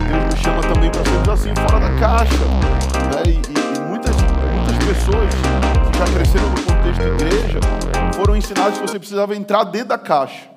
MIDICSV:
0, 0, Header, 1, 5, 480
1, 0, Start_track
1, 0, Key_signature, -4, "minor"
1, 0, Tempo, 625000
1, 1297, Time_signature, 4, 2, 24, 8
1, 6858, End_track
2, 0, Start_track
2, 0, Title_t, "Digital synth lead"
2, 0, Program_c, 0, 84
2, 0, Note_on_c, 0, 63, 80
2, 62, Note_off_c, 0, 63, 0
2, 5375, Note_on_c, 0, 70, 92
2, 5468, Note_off_c, 0, 70, 0
2, 5520, Note_on_c, 0, 70, 80
2, 5582, Note_off_c, 0, 70, 0
2, 6816, Note_on_c, 0, 70, 96
2, 6858, Note_off_c, 0, 70, 0
2, 6858, End_track
3, 0, Start_track
3, 0, Title_t, "Clav"
3, 0, Program_c, 1, 7
3, 100, Note_on_c, 1, 60, 80
3, 101, Note_on_c, 1, 56, 91
3, 101, Note_on_c, 1, 63, 79
3, 101, Note_on_c, 1, 67, 98
3, 259, Note_off_c, 1, 60, 0
3, 260, Note_off_c, 1, 56, 0
3, 260, Note_off_c, 1, 63, 0
3, 260, Note_off_c, 1, 67, 0
3, 342, Note_on_c, 1, 56, 94
3, 342, Note_on_c, 1, 60, 91
3, 342, Note_on_c, 1, 63, 91
3, 343, Note_on_c, 1, 67, 107
3, 449, Note_off_c, 1, 56, 0
3, 449, Note_off_c, 1, 60, 0
3, 449, Note_off_c, 1, 63, 0
3, 450, Note_off_c, 1, 67, 0
3, 483, Note_on_c, 1, 56, 96
3, 483, Note_on_c, 1, 60, 90
3, 483, Note_on_c, 1, 67, 106
3, 484, Note_on_c, 1, 63, 86
3, 559, Note_off_c, 1, 56, 0
3, 559, Note_off_c, 1, 60, 0
3, 559, Note_off_c, 1, 63, 0
3, 559, Note_off_c, 1, 67, 0
3, 578, Note_on_c, 1, 60, 85
3, 579, Note_on_c, 1, 56, 99
3, 579, Note_on_c, 1, 63, 91
3, 579, Note_on_c, 1, 68, 106
3, 789, Note_off_c, 1, 56, 0
3, 789, Note_off_c, 1, 60, 0
3, 789, Note_off_c, 1, 63, 0
3, 789, Note_off_c, 1, 68, 0
3, 817, Note_on_c, 1, 63, 66
3, 817, Note_on_c, 1, 70, 85
3, 818, Note_on_c, 1, 60, 73
3, 819, Note_on_c, 1, 56, 73
3, 978, Note_off_c, 1, 63, 0
3, 978, Note_off_c, 1, 70, 0
3, 979, Note_off_c, 1, 56, 0
3, 979, Note_off_c, 1, 60, 0
3, 1201, Note_on_c, 1, 56, 101
3, 1201, Note_on_c, 1, 60, 93
3, 1201, Note_on_c, 1, 63, 90
3, 1201, Note_on_c, 1, 67, 111
3, 1283, Note_off_c, 1, 56, 0
3, 1283, Note_off_c, 1, 60, 0
3, 1283, Note_off_c, 1, 63, 0
3, 1283, Note_off_c, 1, 67, 0
3, 1297, Note_on_c, 1, 58, 101
3, 1297, Note_on_c, 1, 60, 90
3, 1297, Note_on_c, 1, 67, 102
3, 1299, Note_on_c, 1, 63, 95
3, 1458, Note_off_c, 1, 58, 0
3, 1458, Note_off_c, 1, 60, 0
3, 1458, Note_off_c, 1, 67, 0
3, 1459, Note_off_c, 1, 63, 0
3, 2017, Note_on_c, 1, 58, 92
3, 2017, Note_on_c, 1, 60, 80
3, 2017, Note_on_c, 1, 63, 80
3, 2017, Note_on_c, 1, 67, 100
3, 2178, Note_off_c, 1, 58, 0
3, 2178, Note_off_c, 1, 60, 0
3, 2178, Note_off_c, 1, 63, 0
3, 2178, Note_off_c, 1, 67, 0
3, 2260, Note_on_c, 1, 58, 93
3, 2260, Note_on_c, 1, 60, 84
3, 2260, Note_on_c, 1, 63, 94
3, 2260, Note_on_c, 1, 67, 110
3, 2487, Note_off_c, 1, 58, 0
3, 2487, Note_off_c, 1, 60, 0
3, 2487, Note_off_c, 1, 63, 0
3, 2487, Note_off_c, 1, 67, 0
3, 2737, Note_on_c, 1, 58, 88
3, 2737, Note_on_c, 1, 67, 96
3, 2738, Note_on_c, 1, 60, 80
3, 2738, Note_on_c, 1, 63, 85
3, 3194, Note_off_c, 1, 58, 0
3, 3194, Note_off_c, 1, 60, 0
3, 3194, Note_off_c, 1, 63, 0
3, 3194, Note_off_c, 1, 67, 0
3, 3216, Note_on_c, 1, 63, 77
3, 3217, Note_on_c, 1, 58, 91
3, 3217, Note_on_c, 1, 60, 85
3, 3217, Note_on_c, 1, 67, 98
3, 3913, Note_off_c, 1, 63, 0
3, 3914, Note_off_c, 1, 58, 0
3, 3914, Note_off_c, 1, 60, 0
3, 3914, Note_off_c, 1, 67, 0
3, 3938, Note_on_c, 1, 58, 91
3, 3939, Note_on_c, 1, 60, 82
3, 3939, Note_on_c, 1, 63, 81
3, 3939, Note_on_c, 1, 67, 92
3, 4098, Note_off_c, 1, 58, 0
3, 4099, Note_off_c, 1, 60, 0
3, 4099, Note_off_c, 1, 63, 0
3, 4099, Note_off_c, 1, 67, 0
3, 4177, Note_on_c, 1, 58, 96
3, 4177, Note_on_c, 1, 67, 104
3, 4178, Note_on_c, 1, 60, 90
3, 4178, Note_on_c, 1, 63, 90
3, 4287, Note_off_c, 1, 58, 0
3, 4287, Note_off_c, 1, 60, 0
3, 4287, Note_off_c, 1, 63, 0
3, 4287, Note_off_c, 1, 67, 0
3, 4322, Note_on_c, 1, 58, 96
3, 4322, Note_on_c, 1, 60, 90
3, 4322, Note_on_c, 1, 63, 90
3, 4322, Note_on_c, 1, 67, 111
3, 4398, Note_off_c, 1, 58, 0
3, 4398, Note_off_c, 1, 60, 0
3, 4398, Note_off_c, 1, 63, 0
3, 4398, Note_off_c, 1, 67, 0
3, 4418, Note_on_c, 1, 63, 78
3, 4418, Note_on_c, 1, 72, 96
3, 4419, Note_on_c, 1, 58, 87
3, 4419, Note_on_c, 1, 60, 82
3, 4540, Note_off_c, 1, 58, 0
3, 4540, Note_off_c, 1, 60, 0
3, 4540, Note_off_c, 1, 63, 0
3, 4540, Note_off_c, 1, 72, 0
3, 4563, Note_on_c, 1, 58, 81
3, 4563, Note_on_c, 1, 65, 90
3, 4564, Note_on_c, 1, 60, 69
3, 4564, Note_on_c, 1, 63, 72
3, 4683, Note_off_c, 1, 58, 0
3, 4683, Note_off_c, 1, 63, 0
3, 4683, Note_off_c, 1, 65, 0
3, 4684, Note_off_c, 1, 60, 0
3, 4896, Note_on_c, 1, 58, 70
3, 4896, Note_on_c, 1, 70, 81
3, 4897, Note_on_c, 1, 60, 66
3, 4897, Note_on_c, 1, 63, 67
3, 5057, Note_off_c, 1, 58, 0
3, 5058, Note_off_c, 1, 60, 0
3, 5058, Note_off_c, 1, 63, 0
3, 5058, Note_off_c, 1, 70, 0
3, 5135, Note_on_c, 1, 60, 85
3, 5135, Note_on_c, 1, 67, 108
3, 5136, Note_on_c, 1, 56, 99
3, 5136, Note_on_c, 1, 63, 86
3, 5297, Note_off_c, 1, 60, 0
3, 5297, Note_off_c, 1, 67, 0
3, 5298, Note_off_c, 1, 56, 0
3, 5298, Note_off_c, 1, 63, 0
3, 5857, Note_on_c, 1, 56, 90
3, 5857, Note_on_c, 1, 63, 83
3, 5858, Note_on_c, 1, 60, 83
3, 5859, Note_on_c, 1, 67, 99
3, 6018, Note_off_c, 1, 56, 0
3, 6018, Note_off_c, 1, 63, 0
3, 6019, Note_off_c, 1, 60, 0
3, 6019, Note_off_c, 1, 67, 0
3, 6096, Note_on_c, 1, 63, 89
3, 6097, Note_on_c, 1, 56, 95
3, 6097, Note_on_c, 1, 60, 89
3, 6097, Note_on_c, 1, 67, 105
3, 6325, Note_off_c, 1, 60, 0
3, 6325, Note_off_c, 1, 63, 0
3, 6325, Note_off_c, 1, 67, 0
3, 6326, Note_off_c, 1, 56, 0
3, 6578, Note_on_c, 1, 67, 96
3, 6579, Note_on_c, 1, 56, 92
3, 6579, Note_on_c, 1, 60, 80
3, 6579, Note_on_c, 1, 63, 86
3, 6858, Note_off_c, 1, 56, 0
3, 6858, Note_off_c, 1, 60, 0
3, 6858, Note_off_c, 1, 63, 0
3, 6858, Note_off_c, 1, 67, 0
3, 6858, End_track
4, 0, Start_track
4, 0, Title_t, "Detuned saw bass"
4, 0, Program_c, 2, 39
4, 0, Note_on_c, 2, 27, 94
4, 80, Note_off_c, 2, 27, 0
4, 93, Note_on_c, 2, 29, 96
4, 320, Note_off_c, 2, 29, 0
4, 335, Note_on_c, 2, 27, 100
4, 697, Note_off_c, 2, 27, 0
4, 716, Note_on_c, 2, 29, 100
4, 799, Note_off_c, 2, 29, 0
4, 811, Note_on_c, 2, 32, 100
4, 1279, Note_off_c, 2, 32, 0
4, 1293, Note_on_c, 2, 36, 99
4, 2000, Note_off_c, 2, 36, 0
4, 2013, Note_on_c, 2, 36, 96
4, 2376, Note_off_c, 2, 36, 0
4, 3120, Note_on_c, 2, 36, 104
4, 3441, Note_off_c, 2, 36, 0
4, 3452, Note_on_c, 2, 34, 93
4, 3919, Note_off_c, 2, 34, 0
4, 3935, Note_on_c, 2, 36, 96
4, 4161, Note_off_c, 2, 36, 0
4, 4175, Note_on_c, 2, 36, 92
4, 4506, Note_off_c, 2, 36, 0
4, 4506, Note_on_c, 2, 35, 92
4, 4641, Note_off_c, 2, 35, 0
4, 4655, Note_on_c, 2, 36, 103
4, 5017, Note_off_c, 2, 36, 0
4, 5132, Note_on_c, 2, 29, 93
4, 5839, Note_off_c, 2, 29, 0
4, 5854, Note_on_c, 2, 29, 97
4, 6216, Note_off_c, 2, 29, 0
4, 6858, End_track
5, 0, Start_track
5, 0, Title_t, "Drums"
5, 240, Note_on_c, 9, 42, 53
5, 317, Note_off_c, 9, 42, 0
5, 335, Note_on_c, 9, 42, 66
5, 412, Note_off_c, 9, 42, 0
5, 480, Note_on_c, 9, 42, 37
5, 557, Note_off_c, 9, 42, 0
5, 574, Note_on_c, 9, 36, 98
5, 651, Note_off_c, 9, 36, 0
5, 719, Note_on_c, 9, 38, 38
5, 719, Note_on_c, 9, 42, 54
5, 796, Note_off_c, 9, 38, 0
5, 796, Note_off_c, 9, 42, 0
5, 814, Note_on_c, 9, 38, 125
5, 814, Note_on_c, 9, 42, 66
5, 891, Note_off_c, 9, 38, 0
5, 891, Note_off_c, 9, 42, 0
5, 958, Note_on_c, 9, 42, 35
5, 959, Note_on_c, 9, 36, 98
5, 1035, Note_off_c, 9, 42, 0
5, 1036, Note_off_c, 9, 36, 0
5, 1198, Note_on_c, 9, 42, 50
5, 1274, Note_off_c, 9, 42, 0
5, 1294, Note_on_c, 9, 36, 108
5, 1294, Note_on_c, 9, 42, 69
5, 1371, Note_off_c, 9, 36, 0
5, 1371, Note_off_c, 9, 42, 0
5, 1677, Note_on_c, 9, 42, 53
5, 1754, Note_off_c, 9, 42, 0
5, 1776, Note_on_c, 9, 38, 109
5, 1776, Note_on_c, 9, 42, 64
5, 1852, Note_off_c, 9, 38, 0
5, 1852, Note_off_c, 9, 42, 0
5, 2013, Note_on_c, 9, 38, 38
5, 2014, Note_on_c, 9, 36, 60
5, 2090, Note_off_c, 9, 38, 0
5, 2091, Note_off_c, 9, 36, 0
5, 2158, Note_on_c, 9, 42, 52
5, 2175, Note_off_c, 9, 42, 0
5, 2175, Note_on_c, 9, 42, 41
5, 2224, Note_off_c, 9, 42, 0
5, 2224, Note_on_c, 9, 42, 33
5, 2256, Note_off_c, 9, 42, 0
5, 2256, Note_on_c, 9, 42, 62
5, 2304, Note_off_c, 9, 42, 0
5, 2304, Note_on_c, 9, 42, 23
5, 2335, Note_off_c, 9, 42, 0
5, 2335, Note_on_c, 9, 42, 19
5, 2400, Note_off_c, 9, 42, 0
5, 2400, Note_on_c, 9, 42, 36
5, 2477, Note_off_c, 9, 42, 0
5, 2495, Note_on_c, 9, 36, 98
5, 2572, Note_off_c, 9, 36, 0
5, 2640, Note_on_c, 9, 37, 61
5, 2640, Note_on_c, 9, 42, 55
5, 2717, Note_off_c, 9, 37, 0
5, 2717, Note_off_c, 9, 42, 0
5, 2736, Note_on_c, 9, 38, 118
5, 2736, Note_on_c, 9, 42, 65
5, 2813, Note_off_c, 9, 38, 0
5, 2813, Note_off_c, 9, 42, 0
5, 2881, Note_on_c, 9, 42, 37
5, 2957, Note_off_c, 9, 42, 0
5, 3121, Note_on_c, 9, 42, 49
5, 3171, Note_off_c, 9, 42, 0
5, 3171, Note_on_c, 9, 42, 41
5, 3215, Note_on_c, 9, 36, 115
5, 3218, Note_off_c, 9, 42, 0
5, 3218, Note_on_c, 9, 42, 70
5, 3289, Note_off_c, 9, 42, 0
5, 3289, Note_on_c, 9, 42, 30
5, 3291, Note_off_c, 9, 36, 0
5, 3366, Note_off_c, 9, 42, 0
5, 3600, Note_on_c, 9, 37, 58
5, 3600, Note_on_c, 9, 42, 53
5, 3677, Note_off_c, 9, 37, 0
5, 3677, Note_off_c, 9, 42, 0
5, 3696, Note_on_c, 9, 38, 121
5, 3696, Note_on_c, 9, 42, 68
5, 3772, Note_off_c, 9, 38, 0
5, 3772, Note_off_c, 9, 42, 0
5, 3842, Note_on_c, 9, 42, 37
5, 3919, Note_off_c, 9, 42, 0
5, 3935, Note_on_c, 9, 36, 58
5, 4012, Note_off_c, 9, 36, 0
5, 4081, Note_on_c, 9, 42, 51
5, 4158, Note_off_c, 9, 42, 0
5, 4179, Note_on_c, 9, 38, 62
5, 4179, Note_on_c, 9, 42, 66
5, 4256, Note_off_c, 9, 38, 0
5, 4256, Note_off_c, 9, 42, 0
5, 4322, Note_on_c, 9, 38, 56
5, 4322, Note_on_c, 9, 42, 37
5, 4399, Note_off_c, 9, 38, 0
5, 4399, Note_off_c, 9, 42, 0
5, 4415, Note_on_c, 9, 36, 98
5, 4492, Note_off_c, 9, 36, 0
5, 4561, Note_on_c, 9, 38, 73
5, 4561, Note_on_c, 9, 42, 59
5, 4638, Note_off_c, 9, 38, 0
5, 4638, Note_off_c, 9, 42, 0
5, 4657, Note_on_c, 9, 38, 89
5, 4657, Note_on_c, 9, 42, 72
5, 4734, Note_off_c, 9, 38, 0
5, 4734, Note_off_c, 9, 42, 0
5, 4799, Note_on_c, 9, 36, 102
5, 4802, Note_on_c, 9, 42, 39
5, 4875, Note_off_c, 9, 36, 0
5, 4879, Note_off_c, 9, 42, 0
5, 4899, Note_on_c, 9, 38, 97
5, 4976, Note_off_c, 9, 38, 0
5, 5044, Note_on_c, 9, 38, 90
5, 5044, Note_on_c, 9, 42, 55
5, 5121, Note_off_c, 9, 38, 0
5, 5121, Note_off_c, 9, 42, 0
5, 5135, Note_on_c, 9, 36, 122
5, 5139, Note_on_c, 9, 42, 68
5, 5211, Note_off_c, 9, 36, 0
5, 5215, Note_off_c, 9, 42, 0
5, 5524, Note_on_c, 9, 42, 58
5, 5601, Note_off_c, 9, 42, 0
5, 5616, Note_on_c, 9, 38, 114
5, 5616, Note_on_c, 9, 42, 69
5, 5693, Note_off_c, 9, 38, 0
5, 5693, Note_off_c, 9, 42, 0
5, 5855, Note_on_c, 9, 36, 63
5, 5858, Note_on_c, 9, 38, 36
5, 5858, Note_on_c, 9, 82, 64
5, 5932, Note_off_c, 9, 36, 0
5, 5935, Note_off_c, 9, 38, 0
5, 5935, Note_off_c, 9, 82, 0
5, 6001, Note_on_c, 9, 42, 57
5, 6077, Note_off_c, 9, 42, 0
5, 6097, Note_on_c, 9, 42, 70
5, 6174, Note_off_c, 9, 42, 0
5, 6243, Note_on_c, 9, 42, 40
5, 6320, Note_off_c, 9, 42, 0
5, 6335, Note_on_c, 9, 36, 103
5, 6412, Note_off_c, 9, 36, 0
5, 6482, Note_on_c, 9, 37, 61
5, 6482, Note_on_c, 9, 42, 62
5, 6559, Note_off_c, 9, 37, 0
5, 6559, Note_off_c, 9, 42, 0
5, 6577, Note_on_c, 9, 38, 116
5, 6577, Note_on_c, 9, 42, 72
5, 6654, Note_off_c, 9, 38, 0
5, 6654, Note_off_c, 9, 42, 0
5, 6721, Note_on_c, 9, 42, 38
5, 6798, Note_off_c, 9, 42, 0
5, 6816, Note_on_c, 9, 82, 64
5, 6858, Note_off_c, 9, 82, 0
5, 6858, End_track
0, 0, End_of_file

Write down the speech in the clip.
Deus nos chama também para sermos assim, fora da caixa. Né? E, e, e, muitas, e muitas pessoas que já cresceram no contexto igreja foram ensinadas que você precisava entrar dentro da caixa.